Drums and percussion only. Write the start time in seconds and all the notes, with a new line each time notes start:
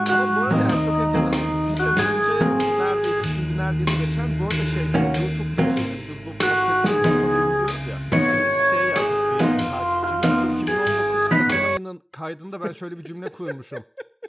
0.06 hi-hat pedal, ride
0.69 ride
1.33 cross-stick, hi-hat pedal, ride
1.77 ride
1.97 snare, ride
2.40 kick
2.60 hi-hat pedal, ride
3.04 ride
3.23 ride
3.87 cross-stick, hi-hat pedal, ride
4.50 ride
5.14 hi-hat pedal, ride
5.77 ride
6.40 cross-stick, hi-hat pedal, ride
6.84 snare
7.04 ride
7.68 hi-hat pedal, ride
8.12 kick, ride
8.96 cross-stick, hi-hat pedal, ride
9.39 ride
9.59 ride
10.23 hi-hat pedal, ride
10.67 ride
10.87 ride
11.50 cross-stick, hi-hat pedal, ride